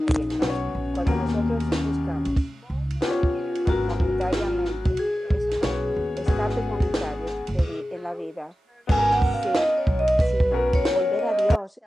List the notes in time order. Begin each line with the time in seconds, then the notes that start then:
Already playing: D#4
0.09 A#1, kick
0.30 snare, ride
0.39 B1 B3 C#4 F#4 B4, snare, hi-hat pedal, ride
0.49 C#5
0.75 A#1
0.95 ride
1.05 D#2 B2 A#3 C#4 F#4 A#4, kick, ride
1.14 G4
1.28 snare
1.60 ride
1.72 C#4, snare, hi-hat pedal, ride
2.25 A#1, ride
2.37 kick, ride
2.70 C#2
2.90 ride
3.01 B3 C#4 F4 G4 C5, snare, hi-hat pedal, ride
3.11 C#5
3.23 kick
3.55 ride
3.65 G#1 F#3 B3 C#4 A#4, kick, ride
3.69 F#4
3.88 snare
4.00 F#4, kick
4.21 ride
4.32 F4, snare, hi-hat pedal, ride
4.65 F#4, snare
4.85 B1, kick, ride
4.97 G#4, ride
5.30 A#1, kick
5.51 snare, ride
5.61 B1 A#3 C#4 F#4 C#5, snare, hi-hat pedal, ride
5.67 B3
5.97 D#2
6.17 ride
6.26 G#1 B3 C#4 F#4 G#4, kick, ride
6.50 snare
6.80 kick, ride
6.94 snare, hi-hat pedal, ride
7.26 snare
7.47 F#1, ride
7.59 kick, crash
8.87 G#1 B3 C#4 F#4, kick, crash
8.91 A4 G#5
8.97 A#4
9.10 F#5, snare
9.22 kick
9.34 F5
9.43 ride
9.54 D#5, snare, hi-hat pedal, ride
9.78 C#5
9.87 B1, kick
9.99 D#5
10.07 ride
10.19 B4, kick, ride
10.40 kick
10.51 B3 C#4 F#4 A#4
10.73 C#5, kick, ride
10.85 snare, hi-hat pedal, ride
11.19 D#5
11.38 ride
11.48 D#2 B3 C#4 G4 A#4 F5, kick, ride